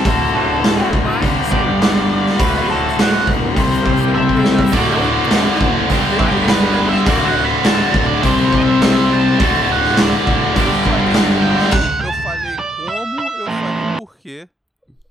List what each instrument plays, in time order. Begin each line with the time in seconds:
Already playing: lead electric guitar A4
0.05 picked electric bass D1, distorted electric guitar D2 A2 D3 A3 F#4, kick, open hi-hat
0.20 muted clean electric guitar stroke
0.35 clean electric guitar A2 D3 A3 F#4
0.64 snare, open hi-hat
0.78 clean electric guitar A2 D3 A3 F#4
0.93 picked electric bass D1, kick
1.21 picked electric bass G1, distorted electric guitar G2 D3 G3 B3 D4 G4, muted clean electric guitar stroke, kick, open hi-hat
1.51 picked electric bass G1, clean electric guitar G3 B3 D4 G4, lead electric guitar D5, kick
1.67 clean electric guitar G3 B3 D4 G4
1.81 snare, open hi-hat
2.26 snare
2.37 picked electric bass D1, distorted electric guitar D2 A2 D3 A3 F#4, lead electric guitar B4, kick, open hi-hat
2.69 clean electric guitar A2 D3 A3 F#4, lead electric guitar A4
2.97 muted clean electric guitar stroke, snare, open hi-hat
3.01 lead electric guitar F#5
3.12 clean electric guitar A2 D3 A3 F#4
3.27 picked electric bass G1, kick
3.55 picked electric bass C2, distorted electric guitar C3 G3 C4 E4 G4 C5, muted clean electric guitar stroke, kick, open hi-hat
3.84 picked electric bass C2, clean electric guitar C4 E4 G4 C5, kick
4.00 clean electric guitar C4 E4 G4 C5
4.15 lead electric guitar E5, high tom
4.29 muted clean electric guitar stroke, kick
4.45 snare
4.59 kick
4.72 picked electric bass D1, distorted electric guitar D2 A2 D3 A3 F#4, lead electric guitar D5, kick, open hi-hat
5.31 snare, open hi-hat
5.60 picked electric bass F#1, kick
5.90 picked electric bass G1, distorted electric guitar G2 D3 G3 B3 D4 G4, kick, open hi-hat
6.19 picked electric bass G1, kick
6.48 lead electric guitar B4, snare, open hi-hat
6.89 lead electric guitar E5
7.05 picked electric bass D1, distorted electric guitar D2 A2 D3 A3 F#4, lead electric guitar D5, kick, open hi-hat
7.25 lead electric guitar F#5
7.44 lead electric guitar B5
7.64 lead electric guitar A5, snare, open hi-hat
7.94 picked electric bass D1, kick
8.06 lead electric guitar D5
8.22 picked electric bass C2, distorted electric guitar C3 G3 C4 E4 G4 C5, kick, open hi-hat
8.53 picked electric bass C2, lead electric guitar E5, kick
8.82 snare, open hi-hat
9.13 lead electric guitar A5
9.38 picked electric bass D1, distorted electric guitar D2 A2 D3 A3 F#4, kick, open hi-hat
9.72 lead electric guitar F#5
9.84 snare
9.97 lead electric guitar D5, snare, open hi-hat
10.27 picked electric bass D1, kick
10.55 picked electric bass G1, distorted electric guitar G2 D3 G3 B3 D4 G4, kick, open hi-hat
10.85 picked electric bass G1, kick
11.14 snare, open hi-hat
11.42 lead electric guitar G5
11.59 snare
11.71 lead electric guitar F#5, kick, crash
12.01 lead electric guitar A5
12.48 lead electric guitar G5
12.59 lead electric guitar D5
12.88 lead electric guitar E5
13.19 lead electric guitar E5
13.47 lead electric guitar E3 E4 C#5